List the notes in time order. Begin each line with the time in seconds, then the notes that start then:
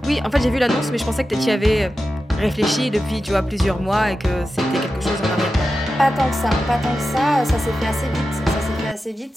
0.03 D2, closed hi-hat
0.36 D2, kick, closed hi-hat
0.69 D3, snare, closed hi-hat
1.00 D2, closed hi-hat
1.33 C3, closed hi-hat
1.65 D2, kick, closed hi-hat
1.97 D2, closed hi-hat
2.30 D2, kick, closed hi-hat
2.62 D3, snare, closed hi-hat
2.95 D2, closed hi-hat
3.27 B1, closed hi-hat
3.60 C2, kick, closed hi-hat
3.92 C2, closed hi-hat
4.24 C2, kick, closed hi-hat
4.57 C3, snare
4.74 snare
4.91 C2
5.05 snare
5.23 A2, snare
5.38 snare
5.54 D2, kick, crash
5.86 D2, ride
6.19 D2, ride
6.51 D2, kick, snare, ride
6.83 D2, ride
7.16 D3, ride
7.49 D2, kick, ride
7.81 D2, ride
8.14 D2, ride
8.47 D2, kick, snare, ride
8.79 D2, ride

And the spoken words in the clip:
Oui, en fait, j'ai vu l'annonce, mais je pensais que tu y avais réfléchi depuis, tu vois, plusieurs mois et que c'était quelque chose en arrière-plan, quoi. Pas tant que ça, pas tant que ça. Ça s'est fait assez vite. Ça s'est fait assez vite.